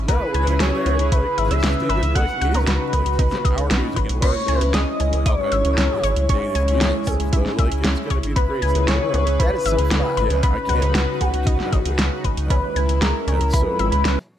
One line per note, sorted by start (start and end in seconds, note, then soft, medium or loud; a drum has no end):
0.08 0.20 C#2 loud
0.08 4.18 C#3 medium
0.08 0.17 B3 loud
0.08 2.13 C#4 medium
0.08 2.13 E4 medium
0.08 2.13 G#4 medium
0.08 4.18 B4 medium
0.08 0.62 B4 loud
0.08 0.57 B5 medium
0.08 kick loud
0.08 closed hi-hat medium
0.34 0.46 C#2 loud
0.34 0.49 G#5 medium
0.34 closed hi-hat medium
0.47 0.59 C#2 medium
0.47 closed hi-hat medium
0.60 0.72 C#2 loud
0.60 0.75 G#4 medium
0.60 1.14 C#5 loud
0.60 1.08 C#6 loud
0.60 snare loud
0.60 closed hi-hat loud
0.86 0.98 C#2 loud
0.86 1.01 B3 medium
0.86 closed hi-hat medium
0.99 1.11 C#2 medium
0.99 closed hi-hat medium
1.12 1.24 C#2 loud
1.12 1.21 E4 loud
1.12 1.52 B4 loud
1.12 1.48 B5 loud
1.12 kick loud
1.12 closed hi-hat medium
1.38 1.49 G#1 loud
1.38 1.46 E5 medium
1.38 closed hi-hat medium
1.51 1.62 C#2 medium
1.51 1.89 E5 loud
1.51 1.87 E6 loud
1.51 closed hi-hat medium
1.63 1.75 C#2 loud
1.63 1.78 B3 medium
1.63 snare loud
1.63 closed hi-hat medium
1.89 2.01 G#1 loud
1.89 2.04 B4 loud
1.89 2.14 E5 loud
1.89 2.14 E6 loud
1.89 closed hi-hat medium
2.03 2.14 C#2 medium
2.03 closed hi-hat medium
2.15 2.27 C#2 loud
2.15 2.24 B3 loud
2.15 10.39 C#4 medium
2.15 4.20 D#4 medium
2.15 4.20 F#4 medium
2.15 2.56 F#5 loud
2.15 2.51 F#6 loud
2.15 kick loud
2.15 closed hi-hat loud
2.41 2.53 C#2 loud
2.41 2.56 F#5 medium
2.41 closed hi-hat medium
2.54 2.66 C#2 medium
2.54 2.69 A#4 loud
2.54 2.66 A#5 medium
2.54 closed hi-hat medium
2.67 2.79 C#2 loud
2.67 2.82 F#4 medium
2.67 3.97 B4 medium
2.67 3.93 B5 medium
2.67 snare loud
2.67 closed hi-hat loud
2.93 3.05 C#2 loud
2.93 3.07 B3 medium
2.93 kick medium
2.93 closed hi-hat medium
3.06 3.18 C#2 medium
3.06 closed hi-hat medium
3.19 3.31 C#2 loud
3.19 3.28 D#4 loud
3.19 kick loud
3.19 closed hi-hat medium
3.32 snare soft
3.45 3.56 C#2 loud
3.45 3.53 D#5 medium
3.45 kick loud
3.45 closed hi-hat medium
3.58 3.69 C#2 medium
3.58 closed hi-hat medium
3.70 3.82 B1 loud
3.70 3.85 B3 medium
3.70 snare loud
3.70 closed hi-hat medium
3.96 4.08 G#1 medium
3.96 4.11 B4 loud
3.96 kick medium
3.96 closed hi-hat medium
4.09 4.21 B1 medium
4.09 closed hi-hat medium
4.22 4.34 C#2 loud
4.22 8.32 G#3 medium
4.22 4.31 C#4 loud
4.22 10.39 E4 medium
4.22 4.60 C#5 loud
4.22 4.71 C#6 loud
4.22 kick loud
4.22 closed hi-hat loud
4.22 crash medium
4.48 4.60 C#2 medium
4.48 4.63 G#5 medium
4.48 closed hi-hat medium
4.60 4.73 C#2 medium
4.60 4.76 B4 loud
4.60 closed hi-hat medium
4.74 4.86 C#2 loud
4.74 4.89 G#4 medium
4.74 5.28 D#5 loud
4.74 5.22 D#6 loud
4.74 snare loud
4.74 closed hi-hat loud
5.00 5.12 C#2 loud
5.00 5.15 C#4 medium
5.00 closed hi-hat medium
5.13 5.24 C#2 medium
5.13 closed hi-hat medium
5.26 5.37 C#2 loud
5.26 5.35 E4 loud
5.26 6.29 C#5 loud
5.26 6.25 C#6 loud
5.26 kick loud
5.26 closed hi-hat loud
5.52 5.63 G#1 loud
5.52 5.61 E5 medium
5.52 closed hi-hat medium
5.65 5.76 C#2 medium
5.65 closed hi-hat medium
5.78 5.89 C#2 loud
5.78 5.92 C#4 medium
5.78 snare loud
5.78 closed hi-hat loud
6.03 6.15 G#1 medium
6.03 6.18 C#5 loud
6.03 closed hi-hat medium
6.16 6.28 C#2 medium
6.16 closed hi-hat medium
6.29 6.41 G#1 loud
6.29 6.38 C#4 loud
6.29 7.09 C#5 loud
6.29 7.03 C#6 loud
6.29 kick loud
6.29 closed hi-hat loud
6.55 6.67 C#2 medium
6.55 6.70 G#5 medium
6.55 closed hi-hat medium
6.68 6.80 C#2 medium
6.68 closed hi-hat medium
6.81 6.93 C#2 loud
6.81 6.95 G#4 medium
6.81 snare loud
6.81 closed hi-hat loud
7.07 7.19 C#2 loud
7.07 7.21 C#4 medium
7.07 7.85 G#4 medium
7.07 7.81 G#5 medium
7.07 kick medium
7.07 closed hi-hat medium
7.20 7.31 C#2 medium
7.20 closed hi-hat medium
7.33 7.44 C#2 loud
7.33 7.41 E4 loud
7.33 kick loud
7.33 closed hi-hat medium
7.46 snare soft
7.59 7.70 C#2 loud
7.59 7.67 E5 medium
7.59 kick loud
7.59 closed hi-hat medium
7.72 7.83 C#2 medium
7.72 closed hi-hat medium
7.84 7.96 C#2 loud
7.84 7.99 C#4 medium
7.84 snare loud
7.84 closed hi-hat medium
8.10 8.22 C#2 loud
8.10 8.25 C#5 loud
8.10 kick medium
8.10 closed hi-hat medium
8.23 8.35 G#1 medium
8.23 closed hi-hat medium
8.36 8.48 C#2 loud
8.36 12.46 C#3 medium
8.36 8.45 B3 loud
8.36 10.41 G#4 medium
8.36 8.90 B4 loud
8.36 10.41 B4 medium
8.36 8.84 B5 loud
8.36 kick loud
8.36 closed hi-hat loud
8.62 8.74 C#2 medium
8.62 8.76 G#5 medium
8.62 closed hi-hat medium
8.75 8.87 C#2 medium
8.75 closed hi-hat medium
8.88 8.99 C#2 loud
8.88 9.02 G#4 medium
8.88 9.41 C#5 loud
8.88 9.36 C#6 loud
8.88 snare loud
8.88 closed hi-hat loud
9.14 9.25 C#2 loud
9.14 9.28 B3 medium
9.14 closed hi-hat medium
9.27 9.38 C#2 medium
9.27 closed hi-hat medium
9.39 9.51 C#2 loud
9.39 9.48 E4 loud
9.39 10.43 B4 loud
9.39 10.39 B5 loud
9.39 kick loud
9.39 closed hi-hat medium
9.65 9.77 G#1 loud
9.65 9.74 E5 medium
9.65 closed hi-hat medium
9.78 9.90 C#2 medium
9.78 closed hi-hat medium
9.91 10.03 C#2 loud
9.91 10.06 B3 medium
9.91 snare loud
9.91 closed hi-hat loud
10.17 10.29 G#1 loud
10.17 10.32 B4 loud
10.17 closed hi-hat medium
10.30 10.42 C#2 medium
10.30 closed hi-hat medium
10.43 10.55 C#2 loud
10.43 10.52 B3 loud
10.43 14.19 C#4 medium
10.43 12.48 D#4 medium
10.43 12.48 F#4 medium
10.43 12.48 B4 medium
10.43 11.23 B4 loud
10.43 11.17 B5 loud
10.43 kick loud
10.43 closed hi-hat medium
10.69 10.81 C#2 loud
10.69 10.83 F#5 medium
10.69 closed hi-hat medium
10.82 10.94 C#2 medium
10.82 closed hi-hat medium
10.95 11.06 C#2 loud
10.95 11.09 F#4 medium
10.95 snare loud
10.95 closed hi-hat medium
11.21 11.32 C#2 loud
11.21 11.35 B3 medium
11.21 11.99 F#4 medium
11.21 11.95 F#5 medium
11.21 kick medium
11.21 closed hi-hat medium
11.34 11.45 C#2 medium
11.34 closed hi-hat medium
11.47 11.58 C#2 loud
11.47 11.55 D#4 loud
11.47 kick loud
11.47 closed hi-hat medium
11.60 snare soft
11.72 11.84 G#1 loud
11.72 11.81 D#5 medium
11.72 kick loud
11.72 closed hi-hat medium
11.85 11.97 C#2 medium
11.85 closed hi-hat medium
11.98 12.10 C#2 loud
11.98 12.13 B3 medium
11.98 snare loud
11.98 closed hi-hat medium
12.24 12.36 G#1 loud
12.24 12.39 B4 loud
12.24 kick medium
12.24 closed hi-hat medium
12.37 12.49 C#2 medium
12.37 closed hi-hat medium
12.50 12.62 C#2 loud
12.50 14.19 G#3 medium
12.50 12.59 C#4 loud
12.50 14.19 E4 medium
12.50 13.03 B4 loud
12.50 12.98 B5 medium
12.50 kick loud
12.50 closed hi-hat medium
12.76 12.87 C#2 medium
12.76 12.90 G#5 medium
12.76 closed hi-hat medium
12.89 13.00 C#2 medium
12.89 closed hi-hat medium
13.01 13.13 C#2 loud
13.01 13.16 G#4 medium
13.01 13.55 A#4 medium
13.01 13.50 A#5 medium
13.01 snare loud
13.01 closed hi-hat medium
13.27 13.39 C#2 medium
13.27 13.42 C#4 medium
13.27 closed hi-hat medium
13.40 13.52 C#2 medium
13.40 closed hi-hat medium
13.53 13.65 C#2 loud
13.53 13.68 E4 loud
13.53 13.91 B4 loud
13.53 13.89 B5 loud
13.53 kick loud
13.53 closed hi-hat medium
13.79 13.91 G#1 loud
13.79 13.88 E5 medium
13.79 closed hi-hat medium
13.92 14.04 C#2 medium
13.92 14.19 B4 loud
13.92 14.19 B5 medium
13.92 closed hi-hat medium
14.05 14.17 C#2 loud
14.05 14.19 C#4 medium
14.05 snare loud
14.05 closed hi-hat medium